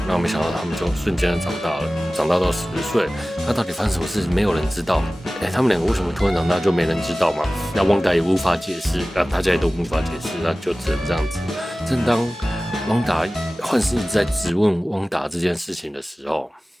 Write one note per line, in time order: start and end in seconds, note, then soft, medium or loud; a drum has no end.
0.00 0.13 A3 medium
0.00 0.13 E4 medium
0.00 0.13 G4 medium
0.00 0.14 C#5 medium
0.00 0.19 C#5 medium
0.09 0.22 A2 medium
0.09 closed hi-hat medium
0.24 0.38 A2 medium
0.24 snare medium
0.40 0.53 A1 medium
0.40 0.54 A3 medium
0.40 0.53 E4 medium
0.40 0.53 G4 medium
0.40 0.53 C#5 medium
0.40 snare medium
0.56 snare medium
0.70 0.85 B1 medium
0.70 0.82 A3 medium
0.70 0.82 E4 medium
0.70 0.82 G4 medium
0.70 0.81 C#5 medium
0.70 snare medium
0.87 1.14 D2 loud
0.87 kick loud
0.87 closed hi-hat medium
1.03 closed hi-hat soft
1.17 1.84 D5 loud
1.17 kick loud
1.17 closed hi-hat medium
1.34 1.47 F#2 medium
1.34 closed hi-hat soft
1.49 snare loud
1.49 closed hi-hat medium
1.66 closed hi-hat soft
1.80 2.07 E2 medium
1.80 2.47 C#5 loud
1.80 closed hi-hat medium
1.96 2.11 A3 medium
1.96 2.10 E4 medium
1.96 2.10 F#4 medium
1.96 2.10 C#5 medium
1.96 closed hi-hat medium
2.13 closed hi-hat loud
2.28 muted picked electric bass stroke soft
2.28 closed hi-hat soft
2.42 2.70 A1 medium
2.42 2.64 A3 medium
2.42 2.64 E4 medium
2.42 2.64 F#4 medium
2.42 2.76 A4 medium
2.42 2.64 C#5 medium
2.42 kick loud
2.42 closed hi-hat medium
2.61 closed hi-hat soft
2.74 2.88 C#2 medium
2.74 2.95 A3 medium
2.74 2.95 E4 medium
2.74 2.95 F#4 medium
2.74 3.05 B4 medium
2.74 2.96 C#5 medium
2.74 snare loud
2.74 closed hi-hat medium
2.93 closed hi-hat soft
3.06 3.20 D2 medium
3.06 3.97 C#5 medium
3.06 open hi-hat medium
3.23 closed hi-hat soft
3.37 3.52 E2 loud
3.37 closed hi-hat loud
3.55 closed hi-hat soft
3.70 closed hi-hat medium
3.86 3.98 F#2 medium
3.86 kick loud
3.86 closed hi-hat medium
4.01 snare loud
4.01 closed hi-hat medium
4.17 4.29 D2 loud
4.31 kick medium
4.31 closed hi-hat medium
4.48 4.61 D2 medium
4.48 4.68 G#3 medium
4.48 4.68 D4 medium
4.48 4.68 F#4 medium
4.48 4.67 C#5 medium
4.48 closed hi-hat medium
4.63 kick medium
4.63 closed hi-hat medium
4.80 muted picked electric bass stroke soft
4.80 closed hi-hat soft
4.94 5.08 E2 medium
4.94 5.08 G#3 medium
4.94 5.09 D4 medium
4.94 5.09 F#4 medium
4.94 5.09 C#5 loud
4.94 kick loud
4.94 closed hi-hat medium
5.12 closed hi-hat soft
5.25 5.39 G#3 medium
5.25 5.40 D4 medium
5.25 5.40 F#4 medium
5.25 5.40 D5 medium
5.25 muted picked electric bass stroke soft
5.25 snare medium
5.25 closed hi-hat medium
5.42 5.54 F#2 medium
5.42 closed hi-hat soft
5.57 open hi-hat medium
5.73 5.88 B1 medium
5.73 closed hi-hat medium
5.88 6.14 C#2 loud
5.88 kick loud
5.88 closed hi-hat loud
6.04 closed hi-hat soft
6.19 6.81 F#5 loud
6.19 kick loud
6.19 closed hi-hat medium
6.36 6.48 E2 medium
6.36 closed hi-hat medium
6.50 snare loud
6.50 closed hi-hat medium
6.80 7.08 C#2 medium
6.80 7.44 E5 loud
6.80 closed hi-hat medium
6.96 7.11 B3 medium
6.96 7.10 E4 medium
6.96 7.10 G#4 medium
6.96 7.10 C#5 loud
6.96 closed hi-hat medium
7.14 closed hi-hat medium
7.30 muted picked electric bass stroke soft
7.43 7.71 G#1 medium
7.43 7.64 B3 medium
7.43 7.65 E4 medium
7.43 7.65 G#4 medium
7.43 7.73 B4 medium
7.43 7.65 C#5 medium
7.43 kick loud
7.43 closed hi-hat medium
7.61 closed hi-hat soft
7.73 7.90 E1 loud
7.73 7.95 B3 medium
7.73 7.95 E4 medium
7.73 7.95 G#4 medium
7.73 8.03 C#5 medium
7.73 7.96 C#5 medium
7.73 snare medium
7.73 closed hi-hat medium
7.91 closed hi-hat soft
8.05 8.21 B1 medium
8.05 8.95 E5 medium
8.05 open hi-hat medium
8.21 closed hi-hat soft
8.36 8.52 C#2 loud
8.36 closed hi-hat loud
8.67 closed hi-hat medium
8.84 8.98 E2 medium
8.84 kick loud
8.84 closed hi-hat medium
8.99 snare medium
8.99 closed hi-hat medium
9.16 9.29 C#2 medium
9.16 closed hi-hat soft
9.30 kick medium
9.30 closed hi-hat medium
9.45 9.60 C#2 medium
9.45 9.60 B3 medium
9.45 9.60 E4 medium
9.45 9.59 G#4 medium
9.45 9.59 C#5 medium
9.45 closed hi-hat medium
9.62 kick loud
9.62 closed hi-hat medium
9.78 muted picked electric bass stroke soft
9.92 10.07 E2 medium
9.92 10.13 B3 medium
9.92 10.13 E4 medium
9.92 10.14 G#4 medium
9.92 10.14 C#5 medium
9.92 kick loud
9.92 closed hi-hat medium
10.10 closed hi-hat medium
10.23 10.38 B3 medium
10.23 10.38 E4 medium
10.23 10.39 G#4 medium
10.23 10.39 D#5 medium
10.23 muted picked electric bass stroke soft
10.23 snare loud
10.23 closed hi-hat medium
10.41 10.53 F#2 medium
10.41 closed hi-hat soft
10.56 open hi-hat medium
10.71 10.84 B1 medium
10.71 closed hi-hat soft
10.86 11.13 D2 loud
10.86 11.45 D5 loud
10.86 kick loud
10.86 closed hi-hat loud
11.03 closed hi-hat soft
11.17 kick loud
11.17 closed hi-hat medium
11.34 11.47 F#2 medium
11.34 closed hi-hat medium
11.48 12.07 E5 medium
11.48 snare loud
11.48 closed hi-hat medium
11.79 12.06 E2 medium
11.79 closed hi-hat medium
11.95 12.16 A3 medium
11.95 12.16 E4 medium
11.95 12.16 F#4 medium
11.95 12.16 C#5 medium
11.95 closed hi-hat medium
12.10 13.05 A5 loud
12.10 closed hi-hat loud
12.27 muted picked electric bass stroke soft
12.27 closed hi-hat soft
12.42 12.69 A1 medium
12.42 12.56 A3 medium
12.42 12.57 E4 medium
12.42 12.57 F#4 medium
12.42 12.57 C#5 medium
12.42 kick loud
12.42 closed hi-hat medium
12.59 closed hi-hat medium
12.72 12.87 C#2 medium
12.72 12.94 A3 medium
12.72 12.95 E4 medium
12.72 12.95 F#4 medium
12.72 12.95 C#5 medium
12.72 snare loud
12.72 closed hi-hat medium
12.90 closed hi-hat soft
13.03 13.18 D2 medium
13.03 13.35 F#5 medium
13.03 open hi-hat medium
13.19 snare soft
13.19 closed hi-hat medium
13.34 13.49 E2 medium
13.34 13.49 E5 loud
13.34 closed hi-hat loud
13.65 14.50 E5 medium
13.65 closed hi-hat medium
13.82 13.95 F#2 medium
13.82 kick medium
13.82 closed hi-hat medium
13.97 snare loud
13.97 closed hi-hat medium
14.13 14.26 D2 loud
14.27 kick medium
14.27 closed hi-hat medium
14.44 14.50 D2 medium
14.44 14.50 F#4 medium
14.44 14.50 G#4 medium
14.44 14.50 C#5 medium
14.44 closed hi-hat soft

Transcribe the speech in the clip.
那我没想到他们就瞬间的长大了，长大到十岁。那到底发生什么事，没有人知道。哎，他们两个为什么突然长大，就没人知道嘛？那旺达也无法解释，啊，大家也都无法解释，那就只能这样子。正当旺达幻视一直在质问旺达这件事情的时候。